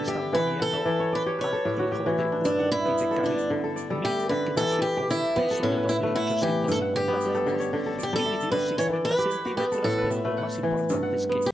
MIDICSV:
0, 0, Header, 1, 4, 480
1, 0, Start_track
1, 0, Tempo, 528169
1, 303, Time_signature, 4, 2, 24, 8
1, 10458, End_track
2, 0, Start_track
2, 0, Title_t, "Kora"
2, 0, Program_c, 0, 46
2, 0, Note_on_c, 0, 43, 78
2, 0, Note_on_c, 0, 50, 70
2, 0, Note_on_c, 0, 59, 70
2, 0, Note_on_c, 0, 67, 67
2, 0, Note_on_c, 0, 71, 67
2, 67, Note_on_c, 0, 76, 58
2, 298, Note_on_c, 0, 52, 77
2, 302, Note_on_c, 0, 78, 57
2, 348, Note_off_c, 0, 43, 0
2, 348, Note_off_c, 0, 50, 0
2, 357, Note_off_c, 0, 67, 0
2, 425, Note_on_c, 0, 79, 67
2, 539, Note_off_c, 0, 78, 0
2, 542, Note_on_c, 0, 78, 71
2, 584, Note_off_c, 0, 71, 0
2, 659, Note_off_c, 0, 76, 0
2, 663, Note_on_c, 0, 76, 69
2, 766, Note_off_c, 0, 52, 0
2, 776, Note_on_c, 0, 74, 59
2, 777, Note_on_c, 0, 52, 69
2, 908, Note_on_c, 0, 73, 68
2, 916, Note_off_c, 0, 59, 0
2, 1021, Note_off_c, 0, 74, 0
2, 1024, Note_on_c, 0, 74, 60
2, 1148, Note_off_c, 0, 73, 0
2, 1149, Note_on_c, 0, 67, 82
2, 1151, Note_on_c, 0, 73, 68
2, 1203, Note_off_c, 0, 78, 0
2, 1260, Note_on_c, 0, 71, 61
2, 1271, Note_off_c, 0, 79, 0
2, 1311, Note_off_c, 0, 52, 0
2, 1388, Note_on_c, 0, 69, 67
2, 1499, Note_off_c, 0, 67, 0
2, 1502, Note_on_c, 0, 45, 66
2, 1502, Note_on_c, 0, 67, 57
2, 1602, Note_off_c, 0, 76, 0
2, 1629, Note_on_c, 0, 66, 63
2, 1739, Note_off_c, 0, 67, 0
2, 1743, Note_on_c, 0, 67, 68
2, 1870, Note_off_c, 0, 66, 0
2, 1873, Note_on_c, 0, 52, 69
2, 1874, Note_on_c, 0, 66, 61
2, 1984, Note_on_c, 0, 64, 57
2, 2031, Note_off_c, 0, 74, 0
2, 2110, Note_on_c, 0, 62, 65
2, 2164, Note_off_c, 0, 73, 0
2, 2225, Note_on_c, 0, 43, 77
2, 2273, Note_off_c, 0, 45, 0
2, 2273, Note_off_c, 0, 52, 0
2, 2279, Note_off_c, 0, 66, 0
2, 2351, Note_on_c, 0, 78, 64
2, 2378, Note_off_c, 0, 71, 0
2, 2406, Note_off_c, 0, 67, 0
2, 2585, Note_off_c, 0, 69, 0
2, 2593, Note_on_c, 0, 59, 75
2, 2826, Note_on_c, 0, 69, 64
2, 2939, Note_on_c, 0, 50, 71
2, 3173, Note_off_c, 0, 50, 0
2, 3184, Note_on_c, 0, 50, 81
2, 3228, Note_off_c, 0, 78, 0
2, 3302, Note_off_c, 0, 69, 0
2, 3305, Note_on_c, 0, 69, 65
2, 3408, Note_off_c, 0, 64, 0
2, 3416, Note_on_c, 0, 74, 61
2, 3543, Note_off_c, 0, 69, 0
2, 3547, Note_on_c, 0, 69, 57
2, 3548, Note_on_c, 0, 55, 80
2, 3636, Note_off_c, 0, 62, 0
2, 3666, Note_on_c, 0, 76, 73
2, 3900, Note_off_c, 0, 50, 0
2, 3911, Note_on_c, 0, 50, 88
2, 3956, Note_off_c, 0, 55, 0
2, 4148, Note_on_c, 0, 52, 71
2, 4196, Note_off_c, 0, 43, 0
2, 4196, Note_off_c, 0, 50, 0
2, 4279, Note_off_c, 0, 74, 0
2, 4283, Note_on_c, 0, 74, 68
2, 4287, Note_off_c, 0, 59, 0
2, 4517, Note_on_c, 0, 67, 79
2, 4605, Note_off_c, 0, 76, 0
2, 4744, Note_off_c, 0, 69, 0
2, 4875, Note_on_c, 0, 59, 74
2, 5005, Note_on_c, 0, 69, 72
2, 5114, Note_on_c, 0, 45, 91
2, 5157, Note_off_c, 0, 52, 0
2, 5246, Note_on_c, 0, 71, 65
2, 5290, Note_off_c, 0, 74, 0
2, 5349, Note_on_c, 0, 76, 70
2, 5476, Note_off_c, 0, 71, 0
2, 5479, Note_on_c, 0, 71, 67
2, 5482, Note_on_c, 0, 57, 81
2, 5590, Note_on_c, 0, 78, 68
2, 5645, Note_off_c, 0, 67, 0
2, 5833, Note_on_c, 0, 52, 79
2, 6072, Note_on_c, 0, 43, 84
2, 6117, Note_off_c, 0, 45, 0
2, 6117, Note_off_c, 0, 52, 0
2, 6126, Note_off_c, 0, 78, 0
2, 6194, Note_on_c, 0, 78, 67
2, 6203, Note_off_c, 0, 69, 0
2, 6289, Note_off_c, 0, 76, 0
2, 6431, Note_off_c, 0, 59, 0
2, 6434, Note_on_c, 0, 59, 86
2, 6596, Note_off_c, 0, 71, 0
2, 6675, Note_on_c, 0, 69, 68
2, 6782, Note_on_c, 0, 50, 70
2, 6905, Note_on_c, 0, 73, 70
2, 7015, Note_off_c, 0, 50, 0
2, 7026, Note_on_c, 0, 50, 79
2, 7071, Note_off_c, 0, 78, 0
2, 7142, Note_off_c, 0, 69, 0
2, 7146, Note_on_c, 0, 69, 66
2, 7257, Note_on_c, 0, 74, 61
2, 7297, Note_off_c, 0, 57, 0
2, 7311, Note_off_c, 0, 73, 0
2, 7385, Note_off_c, 0, 69, 0
2, 7389, Note_on_c, 0, 55, 80
2, 7389, Note_on_c, 0, 69, 64
2, 7502, Note_on_c, 0, 76, 72
2, 7735, Note_off_c, 0, 50, 0
2, 7746, Note_on_c, 0, 50, 80
2, 7795, Note_off_c, 0, 55, 0
2, 7984, Note_on_c, 0, 52, 69
2, 8035, Note_off_c, 0, 43, 0
2, 8035, Note_off_c, 0, 50, 0
2, 8113, Note_off_c, 0, 74, 0
2, 8117, Note_on_c, 0, 74, 62
2, 8128, Note_off_c, 0, 59, 0
2, 8347, Note_on_c, 0, 67, 83
2, 8442, Note_off_c, 0, 76, 0
2, 8586, Note_off_c, 0, 69, 0
2, 8594, Note_on_c, 0, 66, 59
2, 8648, Note_off_c, 0, 67, 0
2, 8699, Note_on_c, 0, 59, 77
2, 8831, Note_on_c, 0, 69, 66
2, 8947, Note_on_c, 0, 45, 77
2, 8992, Note_off_c, 0, 52, 0
2, 9069, Note_on_c, 0, 71, 67
2, 9124, Note_off_c, 0, 74, 0
2, 9182, Note_on_c, 0, 76, 66
2, 9312, Note_off_c, 0, 71, 0
2, 9312, Note_on_c, 0, 57, 80
2, 9315, Note_on_c, 0, 71, 64
2, 9431, Note_on_c, 0, 78, 67
2, 9663, Note_on_c, 0, 52, 75
2, 9906, Note_on_c, 0, 43, 80
2, 9949, Note_off_c, 0, 45, 0
2, 9949, Note_off_c, 0, 52, 0
2, 9961, Note_off_c, 0, 66, 0
2, 9961, Note_off_c, 0, 78, 0
2, 10022, Note_on_c, 0, 78, 63
2, 10029, Note_off_c, 0, 69, 0
2, 10121, Note_off_c, 0, 76, 0
2, 10260, Note_off_c, 0, 59, 0
2, 10264, Note_on_c, 0, 59, 75
2, 10433, Note_off_c, 0, 71, 0
2, 10458, Note_off_c, 0, 43, 0
2, 10458, Note_off_c, 0, 57, 0
2, 10458, Note_off_c, 0, 59, 0
2, 10458, Note_off_c, 0, 78, 0
2, 10458, End_track
3, 0, Start_track
3, 0, Title_t, "Steel-string acoustic guitar"
3, 0, Program_c, 1, 25
3, 70, Note_on_c, 1, 67, 74
3, 314, Note_off_c, 1, 67, 0
3, 314, Note_on_c, 1, 71, 86
3, 556, Note_off_c, 1, 71, 0
3, 563, Note_on_c, 1, 69, 88
3, 1043, Note_off_c, 1, 69, 0
3, 1047, Note_on_c, 1, 71, 75
3, 1109, Note_off_c, 1, 71, 0
3, 1281, Note_on_c, 1, 73, 79
3, 1958, Note_off_c, 1, 73, 0
3, 2228, Note_on_c, 1, 62, 82
3, 2464, Note_off_c, 1, 62, 0
3, 2468, Note_on_c, 1, 64, 108
3, 2956, Note_off_c, 1, 64, 0
3, 2960, Note_on_c, 1, 62, 71
3, 3178, Note_off_c, 1, 62, 0
3, 3678, Note_on_c, 1, 67, 98
3, 3898, Note_off_c, 1, 67, 0
3, 3902, Note_on_c, 1, 71, 83
3, 4153, Note_off_c, 1, 71, 0
3, 4156, Note_on_c, 1, 69, 105
3, 4374, Note_off_c, 1, 69, 0
3, 4378, Note_on_c, 1, 67, 92
3, 4632, Note_off_c, 1, 67, 0
3, 4640, Note_on_c, 1, 64, 94
3, 4871, Note_on_c, 1, 59, 82
3, 4883, Note_off_c, 1, 64, 0
3, 5094, Note_off_c, 1, 59, 0
3, 5119, Note_on_c, 1, 61, 80
3, 5353, Note_on_c, 1, 64, 86
3, 5362, Note_off_c, 1, 61, 0
3, 5417, Note_off_c, 1, 64, 0
3, 5594, Note_on_c, 1, 64, 90
3, 5816, Note_off_c, 1, 64, 0
3, 5842, Note_on_c, 1, 67, 85
3, 6060, Note_off_c, 1, 67, 0
3, 6103, Note_on_c, 1, 69, 88
3, 6164, Note_off_c, 1, 69, 0
3, 6322, Note_on_c, 1, 67, 93
3, 7000, Note_off_c, 1, 67, 0
3, 7300, Note_on_c, 1, 67, 80
3, 7409, Note_off_c, 1, 67, 0
3, 7413, Note_on_c, 1, 69, 92
3, 7735, Note_off_c, 1, 69, 0
3, 7739, Note_on_c, 1, 71, 85
3, 7967, Note_off_c, 1, 71, 0
3, 7980, Note_on_c, 1, 73, 98
3, 8046, Note_off_c, 1, 73, 0
3, 8223, Note_on_c, 1, 71, 102
3, 8695, Note_off_c, 1, 71, 0
3, 8699, Note_on_c, 1, 67, 77
3, 8765, Note_off_c, 1, 67, 0
3, 8944, Note_on_c, 1, 69, 72
3, 9168, Note_off_c, 1, 69, 0
3, 10418, Note_on_c, 1, 67, 82
3, 10458, Note_off_c, 1, 67, 0
3, 10458, End_track
4, 0, Start_track
4, 0, Title_t, "Drums"
4, 2223, Note_on_c, 9, 82, 72
4, 2314, Note_off_c, 9, 82, 0
4, 2707, Note_on_c, 9, 82, 69
4, 2798, Note_off_c, 9, 82, 0
4, 2838, Note_on_c, 9, 82, 18
4, 2929, Note_off_c, 9, 82, 0
4, 2942, Note_on_c, 9, 82, 20
4, 3033, Note_off_c, 9, 82, 0
4, 3076, Note_on_c, 9, 82, 56
4, 3167, Note_off_c, 9, 82, 0
4, 3428, Note_on_c, 9, 82, 65
4, 3518, Note_off_c, 9, 82, 0
4, 3810, Note_on_c, 9, 82, 53
4, 3901, Note_off_c, 9, 82, 0
4, 4155, Note_on_c, 9, 82, 71
4, 4246, Note_off_c, 9, 82, 0
4, 4637, Note_on_c, 9, 82, 63
4, 4727, Note_off_c, 9, 82, 0
4, 4762, Note_on_c, 9, 82, 21
4, 4853, Note_off_c, 9, 82, 0
4, 4880, Note_on_c, 9, 82, 21
4, 4971, Note_off_c, 9, 82, 0
4, 5003, Note_on_c, 9, 82, 49
4, 5094, Note_off_c, 9, 82, 0
4, 5351, Note_on_c, 9, 82, 67
4, 5442, Note_off_c, 9, 82, 0
4, 5719, Note_on_c, 9, 82, 58
4, 5810, Note_off_c, 9, 82, 0
4, 6072, Note_on_c, 9, 82, 72
4, 6163, Note_off_c, 9, 82, 0
4, 6550, Note_on_c, 9, 82, 62
4, 6641, Note_off_c, 9, 82, 0
4, 6674, Note_on_c, 9, 82, 20
4, 6765, Note_off_c, 9, 82, 0
4, 6788, Note_on_c, 9, 82, 20
4, 6879, Note_off_c, 9, 82, 0
4, 6914, Note_on_c, 9, 82, 50
4, 7005, Note_off_c, 9, 82, 0
4, 7265, Note_on_c, 9, 82, 71
4, 7356, Note_off_c, 9, 82, 0
4, 7639, Note_on_c, 9, 82, 52
4, 7730, Note_off_c, 9, 82, 0
4, 7995, Note_on_c, 9, 82, 67
4, 8086, Note_off_c, 9, 82, 0
4, 8461, Note_on_c, 9, 82, 62
4, 8552, Note_off_c, 9, 82, 0
4, 8597, Note_on_c, 9, 82, 21
4, 8688, Note_off_c, 9, 82, 0
4, 8707, Note_on_c, 9, 82, 19
4, 8798, Note_off_c, 9, 82, 0
4, 8835, Note_on_c, 9, 82, 51
4, 8925, Note_off_c, 9, 82, 0
4, 8945, Note_on_c, 9, 82, 21
4, 9036, Note_off_c, 9, 82, 0
4, 9188, Note_on_c, 9, 82, 60
4, 9279, Note_off_c, 9, 82, 0
4, 9554, Note_on_c, 9, 82, 61
4, 9645, Note_off_c, 9, 82, 0
4, 9789, Note_on_c, 9, 82, 20
4, 9880, Note_off_c, 9, 82, 0
4, 9900, Note_on_c, 9, 82, 75
4, 9991, Note_off_c, 9, 82, 0
4, 10378, Note_on_c, 9, 82, 67
4, 10458, Note_off_c, 9, 82, 0
4, 10458, End_track
0, 0, End_of_file